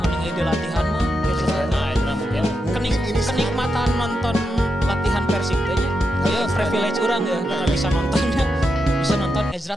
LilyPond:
<<
  \new Staff \with { instrumentName = "Melodica" } { \time 4/4 \key dis \phrygian \tempo 4 = 126 ais'8. cis''8. dis''2 dis''8 | ais'4. r2 gis'8~ | gis'8 ais'8 cis''8 ais'2~ ais'8~ | ais'2. r4 |
r16. cis''32 b'8 cis''4 e''4 dis''4 | }
  \new Staff \with { instrumentName = "Upright piano" } { \time 4/4 \key dis \phrygian <dis' fis' ais'>8 <dis' fis' cis''>8 <dis' fis' ais'>8 <dis' fis' cis''>8 <dis' fis' ais'>8 <dis' fis' ais'>8 <dis' fis' cis''>8 <dis' fis' ais'>8 | <b gis' ais'>8 <b gis' ais'>8 <b gis' ais'>8 <b gis' ais'>8 <b gis' ais'>8 <b gis' ais'>8 <b gis' ais'>8 <b gis' ais'>8 | <fis' gis' ais'>8 <fis' gis' ais'>8 <fis' gis' cis''>8 <fis' gis' ais'>8 <fis' gis' ais'>8 <fis' gis' ais'>8 <fis' gis' ais'>8 <fis' gis' ais'>8 | <fis' gis' ais'>8 <fis' gis' ais'>8 <fis' gis' ais'>8 <fis' gis' ais'>8 <fis' gis' cis''>8 <fis' gis' ais'>8 <fis' gis' ais'>8 <fis' gis' ais'>8 |
<cis' e' b'>8 <cis' e' fis'>8 <cis' e' cis''>8 <cis' e' ais'>8 <cis' e' b'>8 <cis' e' b'>8 <cis' e' b'>8 <cis' e' cis''>8 | }
  \new Staff \with { instrumentName = "Clean electric guitar" } { \time 4/4 \key dis \phrygian <dis ais'>8 dis'8 fis'8 dis'8 fis'8 ais'8 e'16 fis'16 ais'8 | <gis, ais'>8 b8 dis'8 b8 dis'8 gis'16 ais'16 cis'16 dis'16 ais'8 | <fis ais'>8 cis'8 fis'8 cis'8 fis'8 ais'8 fis'8 gis'16 ais'16 | <fis ais'>8 cis'8 fis'8 cis'8 fis'8 ais'8 fis'8 ais'8 |
cis8 cis'8 gis'8 b8 b16 cis'16 gis'8 b8 cis'8 | }
  \new Staff \with { instrumentName = "Clean electric guitar" } { \time 4/4 \key dis \phrygian <dis fis ais dis' ais'>8 <ais dis'>8 <dis fis ais dis' ais'>8 <ais ais'>8 <fis ais dis' ais'>8 <ais dis' ais'>8 <dis fis ais dis' ais'>8 <ais dis' ais'>8 | <gis b dis' ais'>8 <b dis' ais'>8 <gis b dis' ais'>8 <b dis' ais'>8 <gis b dis' ais'>8 <b dis' ais'>8 <gis b dis' ais'>8 <b dis'>8 | <fis ais cis' gis'>8 <ais cis' gis'>8 <fis ais cis' gis'>8 <ais cis' gis'>8 <fis ais cis' gis'>8 <ais cis' gis'>8 <fis ais cis' gis'>8 <ais cis' gis'>8 | <fis ais cis' gis'>8 <ais cis' gis'>8 <fis ais cis' gis'>8 <ais cis'>8 <fis ais cis' gis'>8 <cis' gis'>8 <fis ais cis' gis'>8 <ais cis' gis'>8 |
<cis e b cis' gis'>8 <b cis' gis'>8 <e b cis' gis'>8 <b cis' gis'>8 <cis e b cis' gis'>8 <cis' gis'>8 <e b cis' gis'>8 <b cis' gis'>8 | }
  \new Staff \with { instrumentName = "Picked electric bass" } { \clef bass \time 4/4 \key dis \phrygian dis,8 r16 dis,8 r16 dis,8 dis,8 cis,8 dis,8 fis,,8 | gis,,8 r16 gis,,8 r16 gis,,8 gis,,8 fis,,8 gis,,8 e,,8 | fis,,8 r16 fis,,8 r16 fis,,8 fis,,8 e,,8 fis,,8 e,,8 | fis,,8 r16 fis,,8 r16 fis,,8 r2 |
cis,8 cis,8 cis,8 dis,8 cis,8 cis8 cis,8 cis,8 | }
  \new DrumStaff \with { instrumentName = "Drums" } \drummode { \time 4/4 <cymc bd>8 hh8 <hh sn>8 <hh bd>8 <hh bd>8 <hh bd>8 <hh sn>8 <hh bd>8 | <hh bd>8 hh8 <hh sn>8 hh8 <hh bd>8 <hh bd>8 <hh sn>8 hh8 | <hh bd>8 hh8 <hh sn>8 <hh bd>8 <hh bd>8 <hh bd>8 <hh sn>8 <hh bd>8 | <hh bd>8 <hh bd>8 <hh sn>8 hh8 r4 r4 |
<cymc bd>8 <hh bd>8 <hh sn>8 <hh bd>8 <hh bd>8 <hh bd>8 <hh sn>8 hho8 | }
>>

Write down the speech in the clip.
meninggali di latihan mah Ezra. Nah, Ezra mungkin Mungkin Kenik, ini saatnya. kenikmatan nonton latihan Persib teh nya. Ya Ezra privilege orang ya, Ya, karena ya. bisa nontonnya. Bisa nonton Ezra